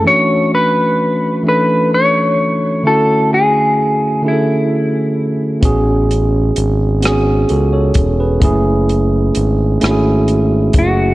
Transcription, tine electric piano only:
\new Staff \with { instrumentName = "Tine electric piano" } { \time 6/8 \key a \major \tempo 4. = 43 << { r2. | r2. | r2 <fis' a'>16 <a' cis''>8 <gis' b'>16~ | <gis' b'>16 r2 r8. | } \\ { <e a cis' d' fis'>4 r8 <e a cis' d' a'>4 r8 | <d a cis' e' fis'>4 r8 <d a cis' e' gis' a'>4 r8 | <b cis' fis' gis'>4 r8 <b cis' fis' gis'>4 r8 | <a cis' e' gis'>4 r8 <a cis' e' fis' gis'>4 r8 | } >> }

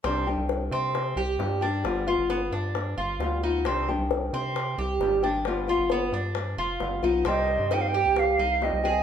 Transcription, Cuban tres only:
\new Staff \with { instrumentName = "Cuban tres" } { \time 4/4 \key c \minor \tempo 4 = 133 c'8 r4 c'4 g'4 d'8~ | d'8 f'8 b8 d'4 f'4 ees'8 | c'8 r4 c'4 g'4 d'8~ | d'8 f'8 b8 d'4 f'4 ees'8 |
c'4 ees'8 g'4 ees'4 aes'8 | }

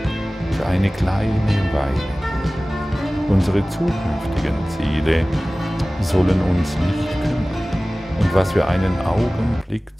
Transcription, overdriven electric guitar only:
\new Staff \with { instrumentName = "Overdriven electric guitar" } { \time 4/4 \key d \minor \tempo 4 = 125 <a, e a c' e'>8 <a c' e'>8 <e a c' e'>8 <a c' e'>8 <a, e a c' e'>8 <a c' e'>8 <e a c' e'>4 | <d a d' f'>8 <a d' f'>8 <d a d' f'>8 <a d' f'>8 <d a d' f'>8 <a d' f'>8 <d a d' f'>8 <a, e a c' e'>8 | <a, e a c' e'>8 <a c' e'>8 <e a c' e'>8 <a c' e'>8 <a, e a c' e'>8 <a c' e'>8 <e a c' e'>4 | <d a d' f'>8 <a d' f'>8 <d a d' f'>8 <a d' f'>8 <d a d' f'>8 <a d' f'>8 <d a d' f'>8 <a, e a c' e'>8 |
<a, e a c' e'>8 <a c' e'>8 <e a c' e'>8 <a c' e'>8 <c e g c' e'>8 <g c' e'>8 <e g c' e'>4 | }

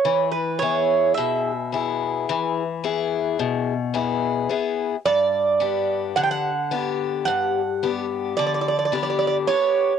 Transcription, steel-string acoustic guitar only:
\new Staff \with { instrumentName = "Steel-string acoustic guitar" } { \time 9/8 \key e \dorian \tempo 4. = 36 e8 <b e' gis'>8 b,8 <b e' gis'>8 e8 <b e' gis'>8 b,8 <b e' gis'>8 <b e' gis'>8 | g,8 <b d' g'>8 d8 <b d' g'>8 g,8 <b d' g'>8 d8 <b d' g'>8 <b d' g'>8 | }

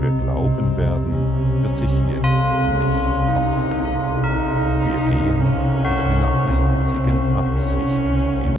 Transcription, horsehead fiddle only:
\new Staff \with { instrumentName = "Horsehead fiddle" } { \time 4/4 \tempo 4 = 56 c'4 des'4 c'8 des'8 ees'8. r16 | ees'4 des'4 c'4 des'4 | }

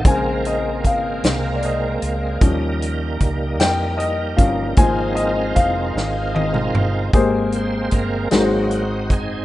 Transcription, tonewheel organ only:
<<
  \new Staff \with { instrumentName = "Tonewheel organ" } { \time 6/8 \key aes \major \tempo 4. = 51 << { bes'2.~ | bes'2.~ | bes'2. | r8 c''8 bes'8 ges'4 aes'8 | } \\ { <aes bes c'>2. | <g ees'>2. | <aes c' ees' f'>2. | r4. ees'4. | } >> }
  \new Staff \with { instrumentName = "Tonewheel organ" } { \time 6/8 \key aes \major r2. | r2. | r2. | <aes bes c'>4. <ges bes c'>8 r4 | }
>>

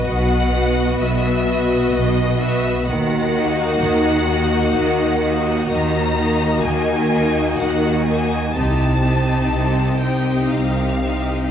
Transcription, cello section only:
\new Staff \with { instrumentName = "Cello section" } { \clef bass \time 3/4 \key dis \phrygian \tempo 4 = 64 b,4 b,4 b,4 | dis4 dis4 dis4 | dis4 dis4 dis4 | c4 c4 c4 | }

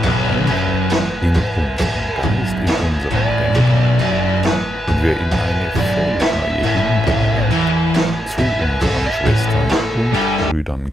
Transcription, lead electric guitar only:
\new Staff \with { instrumentName = "Lead electric guitar" } { \time 4/4 \key b \minor \tempo 4 = 68 b'2~ b'8 r4 d''8~ | d''4 b'4. d''8 e''8 e''8~ | e''8 r4 e''16 b'16 a'16 e''16 b'16 a'16 a'4 | }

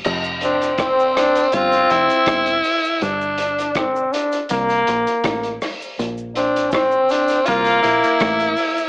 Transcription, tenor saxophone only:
\new Staff \with { instrumentName = "Tenor saxophone" } { \time 4/4 \key f \major \tempo 4 = 81 r8 c'8 c'4 f'8 e'4. | d'4 r2. | r8 c'8 c'4 f'8 e'4. | }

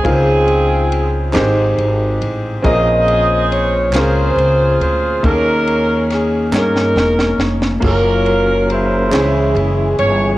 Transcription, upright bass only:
\new Staff \with { instrumentName = "Upright bass" } { \clef bass \time 6/8 \key ees \mixolydian \tempo 4. = 46 des,4. aes,,8 aes,,8 a,,8 | bes,,4. des,8 des,8 d,8 | ees,4. g,8 fes,,8 f,,8 | ges,,4. des,8 ges,,8 g,,8 | }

